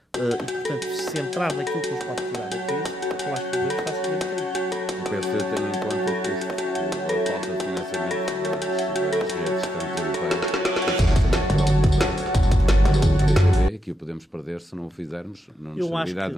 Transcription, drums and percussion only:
0.14 kick, closed hi-hat
0.31 closed hi-hat
0.40 kick
0.48 closed hi-hat
0.65 closed hi-hat
0.82 closed hi-hat
0.99 closed hi-hat
1.07 kick
1.16 closed hi-hat
1.33 closed hi-hat
1.50 kick, closed hi-hat
1.67 closed hi-hat
1.84 closed hi-hat
2.01 kick, closed hi-hat
2.18 kick, closed hi-hat
2.35 kick, closed hi-hat
2.52 closed hi-hat
2.69 closed hi-hat
2.85 kick, closed hi-hat
3.02 closed hi-hat
3.11 kick
3.19 closed hi-hat
3.36 closed hi-hat
3.53 closed hi-hat
3.70 closed hi-hat
3.79 kick
3.87 closed hi-hat
4.04 closed hi-hat
4.21 kick, closed hi-hat
4.38 closed hi-hat
4.55 closed hi-hat
4.72 kick, closed hi-hat
4.89 kick, closed hi-hat
5.06 kick, closed hi-hat
5.23 closed hi-hat
5.40 closed hi-hat
5.57 kick, closed hi-hat
5.74 closed hi-hat
5.82 kick
5.91 closed hi-hat
6.07 closed hi-hat
6.24 closed hi-hat
6.41 closed hi-hat
6.50 kick
6.58 closed hi-hat
6.75 closed hi-hat
6.92 kick, closed hi-hat
7.09 closed hi-hat
7.26 closed hi-hat
7.43 kick, closed hi-hat
7.60 kick, closed hi-hat
7.77 kick, closed hi-hat
7.94 closed hi-hat
8.11 closed hi-hat
8.28 kick, closed hi-hat
8.45 closed hi-hat
8.53 kick
8.62 closed hi-hat
8.79 closed hi-hat
8.96 closed hi-hat
9.13 closed hi-hat
9.21 kick
9.30 closed hi-hat
9.46 closed hi-hat
9.63 kick, closed hi-hat
9.80 closed hi-hat
9.97 closed hi-hat
10.14 kick, closed hi-hat
10.31 snare, closed hi-hat
10.42 snare
10.48 closed hi-hat
10.54 snare
10.65 snare, closed hi-hat
10.76 snare
10.82 closed hi-hat
10.88 snare
10.99 kick, closed hi-hat, tambourine, crash
11.07 snare, tambourine
11.16 kick, closed hi-hat, tambourine
11.33 snare, closed hi-hat, tambourine
11.50 closed hi-hat
11.58 tambourine
11.67 closed hi-hat, tambourine
11.84 kick, closed hi-hat, open hi-hat
11.92 tambourine
12.01 snare, closed hi-hat, tambourine
12.09 snare
12.18 closed hi-hat, open hi-hat, tambourine
12.26 snare
12.35 kick, closed hi-hat, tambourine
12.43 closed hi-hat, tambourine
12.51 kick, closed hi-hat, tambourine
12.60 closed hi-hat
12.68 snare, closed hi-hat, tambourine
12.85 snare, closed hi-hat
12.94 snare, tambourine
13.02 kick, closed hi-hat, tambourine
13.19 closed hi-hat
13.28 closed hi-hat, tambourine
13.36 snare, closed hi-hat, tambourine
13.53 closed hi-hat, open hi-hat, tambourine

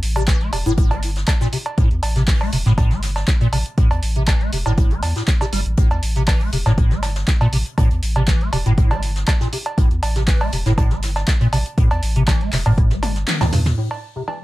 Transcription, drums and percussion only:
0.03 closed hi-hat, open hi-hat
0.16 closed hi-hat, cowbell
0.28 kick, snare, clap, closed hi-hat
0.41 closed hi-hat
0.53 closed hi-hat, open hi-hat, cowbell
0.66 closed hi-hat
0.77 kick, closed hi-hat
0.91 closed hi-hat, cowbell
1.03 closed hi-hat, open hi-hat
1.16 snare, closed hi-hat
1.27 kick, snare, clap, closed hi-hat, cowbell
1.41 snare, closed hi-hat
1.53 closed hi-hat, open hi-hat
1.66 closed hi-hat, cowbell
1.78 kick, closed hi-hat
1.91 closed hi-hat
2.03 closed hi-hat, open hi-hat, cowbell
2.16 snare, closed hi-hat
2.28 kick, snare, clap, closed hi-hat, open hi-hat
2.41 closed hi-hat, cowbell
2.52 closed hi-hat, open hi-hat
2.66 snare, closed hi-hat
2.78 kick, closed hi-hat, cowbell
2.91 snare, closed hi-hat
3.03 snare, closed hi-hat, open hi-hat
3.16 snare, closed hi-hat, cowbell
3.27 kick, snare, clap, closed hi-hat
3.41 closed hi-hat
3.53 closed hi-hat, open hi-hat, cowbell
3.66 closed hi-hat
3.78 kick, closed hi-hat
3.91 closed hi-hat, cowbell
4.03 closed hi-hat, open hi-hat
4.16 closed hi-hat
4.28 kick, snare, clap, closed hi-hat, cowbell
4.41 closed hi-hat
4.53 closed hi-hat, open hi-hat
4.66 closed hi-hat, cowbell
4.78 kick, closed hi-hat
4.91 closed hi-hat
5.03 closed hi-hat, open hi-hat, cowbell
5.16 snare, closed hi-hat
5.27 kick, snare, clap, closed hi-hat
5.41 snare, closed hi-hat, cowbell
5.53 closed hi-hat, open hi-hat
5.66 closed hi-hat
5.77 kick, closed hi-hat
5.91 closed hi-hat, cowbell
6.03 closed hi-hat, open hi-hat
6.16 snare, closed hi-hat
6.28 kick, snare, clap, closed hi-hat, open hi-hat, cowbell
6.41 closed hi-hat
6.53 closed hi-hat, open hi-hat
6.66 snare, closed hi-hat, cowbell
6.77 kick, closed hi-hat
6.91 snare, closed hi-hat
7.03 snare, closed hi-hat, open hi-hat, cowbell
7.16 snare, closed hi-hat
7.27 kick, snare, clap, closed hi-hat
7.41 closed hi-hat, cowbell
7.53 closed hi-hat, open hi-hat
7.66 closed hi-hat
7.78 kick, closed hi-hat, cowbell
7.91 closed hi-hat
8.03 closed hi-hat, open hi-hat
8.16 closed hi-hat, cowbell
8.28 kick, snare, clap, closed hi-hat
8.41 closed hi-hat
8.53 closed hi-hat, open hi-hat, cowbell
8.66 closed hi-hat
8.78 kick, closed hi-hat
8.91 closed hi-hat, cowbell
9.02 closed hi-hat, open hi-hat
9.16 snare, closed hi-hat
9.28 kick, snare, clap, closed hi-hat, cowbell
9.41 snare, closed hi-hat
9.53 closed hi-hat, open hi-hat
9.66 closed hi-hat, cowbell
9.78 kick, closed hi-hat
9.91 closed hi-hat
10.03 closed hi-hat, open hi-hat, cowbell
10.16 snare, closed hi-hat
10.27 kick, snare, clap, closed hi-hat, open hi-hat
10.41 closed hi-hat, cowbell
10.52 closed hi-hat, open hi-hat
10.66 snare, closed hi-hat
10.78 kick, closed hi-hat, cowbell
10.91 snare, closed hi-hat
11.02 snare, closed hi-hat, open hi-hat
11.16 snare, closed hi-hat, cowbell
11.28 kick, snare, clap, closed hi-hat
11.41 closed hi-hat
11.53 closed hi-hat, open hi-hat, cowbell
11.66 closed hi-hat
11.78 kick, closed hi-hat
11.91 closed hi-hat, cowbell
12.02 closed hi-hat, open hi-hat
12.16 closed hi-hat
12.28 kick, snare, clap, closed hi-hat, cowbell
12.41 closed hi-hat
12.53 snare, clap, open hi-hat
12.66 cowbell
12.78 kick, closed hi-hat
12.90 snare, closed hi-hat
13.03 closed hi-hat, open hi-hat, high tom, cowbell
13.16 snare, closed hi-hat
13.28 snare, clap, closed hi-hat, open hi-hat, mid tom
13.41 snare, closed hi-hat, open hi-hat, mid tom, cowbell
13.53 snare, mid tom, open hi-hat
13.66 snare, closed hi-hat, mid tom, open hi-hat
13.91 cowbell
14.28 cowbell

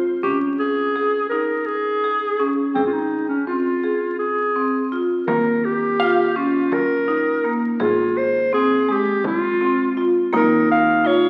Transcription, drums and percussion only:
5.28 frame drum
6.72 frame drum
7.80 frame drum
8.52 frame drum
9.24 frame drum
10.33 frame drum

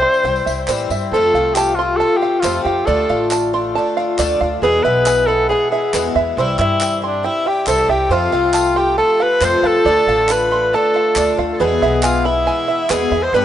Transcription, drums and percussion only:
0.14 tambourine
0.25 tambourine
0.36 tambourine
0.47 tambourine
0.58 tambourine
0.68 clap, tambourine
0.80 tambourine
0.90 tambourine
1.01 tambourine
1.56 clap, tambourine
2.43 clap, tambourine
3.31 clap, tambourine
4.19 clap, tambourine
5.06 clap, tambourine
5.94 clap, tambourine
6.59 clap
6.81 clap, tambourine
7.67 clap, tambourine
8.54 clap, tambourine
9.41 clap, tambourine
10.29 clap, tambourine
11.16 clap, tambourine
12.03 clap, tambourine
12.90 clap, tambourine

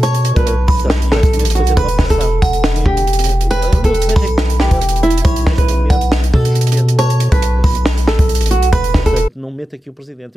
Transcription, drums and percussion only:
0.03 closed hi-hat
0.15 closed hi-hat
0.25 closed hi-hat
0.36 kick, closed hi-hat
0.47 closed hi-hat
0.68 kick, open hi-hat
0.79 closed hi-hat
0.90 snare
1.02 closed hi-hat
1.12 snare
1.23 kick, closed hi-hat
1.33 closed hi-hat
1.39 closed hi-hat
1.45 closed hi-hat
1.50 closed hi-hat
1.55 closed hi-hat
1.67 closed hi-hat
1.77 kick, closed hi-hat
1.88 closed hi-hat
1.99 kick, snare
2.10 kick, closed hi-hat
2.21 closed hi-hat
2.42 kick, closed hi-hat
2.53 closed hi-hat
2.64 snare
2.76 closed hi-hat
2.86 kick
2.97 closed hi-hat
3.07 closed hi-hat
3.13 closed hi-hat
3.19 closed hi-hat
3.24 closed hi-hat
3.29 closed hi-hat
3.41 closed hi-hat
3.51 closed hi-hat
3.62 closed hi-hat
3.73 kick, closed hi-hat
3.84 kick, closed hi-hat
3.94 closed hi-hat
4.02 closed hi-hat
4.09 closed hi-hat
4.16 kick, open hi-hat
4.27 closed hi-hat
4.38 snare
4.50 closed hi-hat
4.60 snare
4.71 kick, closed hi-hat
4.81 closed hi-hat
4.89 closed hi-hat
4.96 closed hi-hat
5.03 closed hi-hat
5.10 closed hi-hat
5.18 closed hi-hat
5.25 kick, closed hi-hat
5.36 closed hi-hat
5.47 kick, snare
5.58 kick, closed hi-hat
5.68 closed hi-hat
5.90 kick, closed hi-hat
6.01 closed hi-hat
6.12 snare
6.24 closed hi-hat
6.34 kick
6.45 closed hi-hat
6.55 closed hi-hat
6.61 closed hi-hat
6.67 closed hi-hat
6.72 closed hi-hat
6.77 closed hi-hat
6.89 closed hi-hat
6.99 closed hi-hat
7.10 closed hi-hat
7.20 closed hi-hat
7.32 kick, closed hi-hat
7.42 closed hi-hat
7.64 kick, open hi-hat
7.75 closed hi-hat
7.86 snare
7.98 closed hi-hat
8.07 snare
8.19 kick, closed hi-hat
8.29 closed hi-hat
8.35 closed hi-hat
8.41 closed hi-hat
8.46 closed hi-hat
8.51 closed hi-hat
8.62 closed hi-hat
8.73 kick, closed hi-hat
8.84 closed hi-hat
8.94 kick, snare
9.06 kick, closed hi-hat
9.16 closed hi-hat

